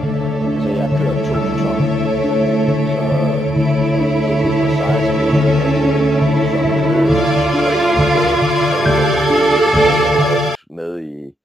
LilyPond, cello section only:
\new Staff \with { instrumentName = "Cello section" } { \time 4/4 \key a \phrygian \tempo 4 = 68 a4 g4 a2 | e'2 cis'4 e'4 | f'2 a'2 | }